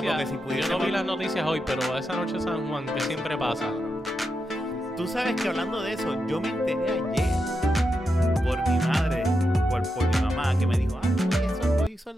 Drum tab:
CC |----------------|----------------|----------------|x---------------|
HH |----------------|----------------|----------------|-xox-xox-xox-xox|
SH |----------------|----------------|----------------|xxxxxxxxxxxxxxxx|
CP |----x------xx---|----x------xx---|----x-----------|----x------xx---|
BD |----------------|----------------|----------------|o---o---o---o---|

CC |----------------|
HH |-xox-xox-xox-xox|
SH |xxxxxxxxxxxxxxxx|
CP |----x------xx---|
BD |o---o---o---o---|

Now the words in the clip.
pena porque si Yo pudiésemos... no vi las noticias hoy, pero esa noche San Juan, que Eso siempre pasa. cabrón. Sí, sí. Tú sabes que hablando de eso, yo me enteré ayer por mi madre, por, por mi mamá, que me dijo, ah, hoy, eso, hoy, son